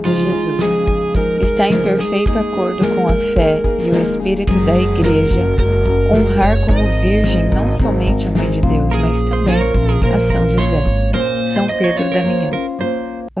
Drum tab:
CC |----------------|----------------|x---------------|----------------|
SH |x-xxx-xxx-x-x-x-|x-x-x-x-x-x-x-x-|--x-x-x-x-x-x-x-|x-x-x-x-x-x-x-x-|
SD |----o------oo---|----o------oo---|----o-------o---|----o------oo---|
BD |------o-o-o-----|o-----o-o-o-----|o-----o-o-o-----|o-----o-o-o---o-|

CC |----------------|----------------|
SH |x-xxx-xxx-x-x-xx|----------------|
SD |----o-------o---|----------------|
BD |------o-o-o-----|----------------|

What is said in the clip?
de Jesus, está em perfeito acordo com a fé e o espírito da Igreja honrar como virgem não somente a Mãe de Deus, mas também a São José, São Pedro Damião. O